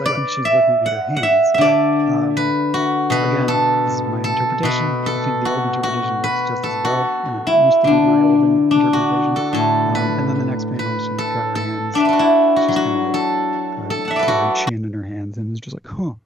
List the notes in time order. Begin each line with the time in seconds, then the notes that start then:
Already playing: B4
0.06 D5
0.45 E5
0.86 F#5
1.16 F#5
1.23 E5
1.54 D3 E5
1.61 D5
2.37 B4
2.74 F#4
3.10 B2 B4
3.48 A4
4.24 A4
4.63 B2 B4
5.06 A4
5.45 F#4
5.83 F#4
6.24 B4
6.63 A4
6.85 F#4
7.47 E4
7.84 D3 D4
8.71 D4
8.93 F#4
9.36 A4
9.53 A2 A4
9.95 B4
10.79 B4
11.18 A4
11.55 A4
11.94 D4 E5 F#5
12.00 D5
12.05 A4 B4
12.13 F#4
12.19 E4
12.56 F#4
12.68 F#3
12.76 F#4
13.14 A4
13.90 A4
14.05 F#5 A5
14.11 E5
14.16 B4 D5
14.23 A4
14.28 F#4